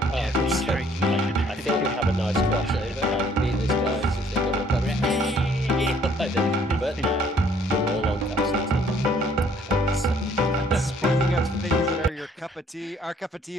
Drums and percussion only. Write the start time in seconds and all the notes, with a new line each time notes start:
0.02 bombo low, bombo rim, high conga, high timbale, long guiro
0.35 bombo rim, high conga, high timbale, short guiro
0.51 bombo rim, high conga, high timbale, short guiro
0.68 bombo low, bombo rim, high conga, high timbale, long guiro
1.02 bombo rim, high conga, high timbale, short guiro
1.18 bombo rim, high timbale, short guiro
1.35 bombo low, bombo rim, high timbale, long guiro
1.69 bombo rim, high conga, high timbale, short guiro
1.85 bombo rim, high timbale, short guiro
2.02 bombo low, bombo rim, high conga, high timbale, long guiro
2.35 bombo low, bombo rim, high conga, high timbale, low timbale, short guiro
2.52 bombo rim, high timbale, short guiro
2.69 bombo low, bombo rim, high conga, high timbale, long guiro
3.02 bombo rim, high conga, high timbale, short guiro
3.19 bombo rim, high conga, high timbale, short guiro
3.36 bombo low, bombo rim, high timbale, long guiro
3.53 high conga, high timbale
3.69 bombo rim, high conga, low timbale, short guiro
3.86 bombo rim, low timbale, short guiro
4.02 bombo low, bombo rim, high conga, high timbale, long guiro
4.36 bombo rim, high conga, high timbale, short guiro
4.53 bombo rim, high conga, high timbale, short guiro
4.69 bombo low, bombo rim, high conga, high timbale, long guiro
4.86 high conga
5.03 bombo rim, high conga, high timbale, short guiro
5.20 bombo rim, high timbale, short guiro
5.36 bombo low, bombo rim, high conga, high timbale, long guiro
5.70 bombo rim, high conga, high timbale, short guiro
5.87 bombo rim, high timbale, short guiro
6.03 bombo low, bombo rim, high conga, high timbale, long guiro
6.20 high conga
6.37 bombo rim, high conga, high timbale, low timbale, short guiro
6.53 bombo rim, high timbale, short guiro
6.70 bombo low, bombo rim, high timbale, long guiro
7.03 bombo rim, high conga, high timbale, short guiro
7.20 bombo rim, high timbale, short guiro
7.37 bombo low, bombo rim, high conga, high timbale, long guiro
7.70 bombo rim, high conga, high timbale, low timbale, short guiro
7.87 bombo rim, high timbale, short guiro
8.03 bombo low, bombo rim, high conga, high timbale, long guiro
8.21 high timbale
8.37 bombo rim, high conga, high timbale, short guiro
8.54 bombo rim, high conga, low timbale, short guiro
8.71 bombo low, bombo rim, high conga, low timbale, long guiro
8.87 high conga, low timbale
9.04 bombo rim, high conga
9.21 bombo rim, low timbale, short guiro
9.38 bombo low, bombo rim, cowbell, high conga, long guiro
9.70 bombo rim, high conga, short guiro
9.87 bombo rim, short guiro
10.04 bombo low, bombo rim, cowbell, high conga, long guiro
10.21 high conga
10.37 bombo rim, high conga, short guiro
10.54 bombo rim, short guiro
10.71 bombo low, bombo rim, cowbell, high conga, long guiro
11.04 bombo rim, high conga, short guiro
11.20 bombo rim, low conga, short guiro
11.37 bombo low, bombo rim, cowbell, high conga, long guiro
11.54 high conga
11.71 bombo low, bombo rim, high conga, low conga, low timbale, short guiro
11.87 bombo rim, short guiro
12.04 bombo low, bombo rim, cowbell, high conga, long guiro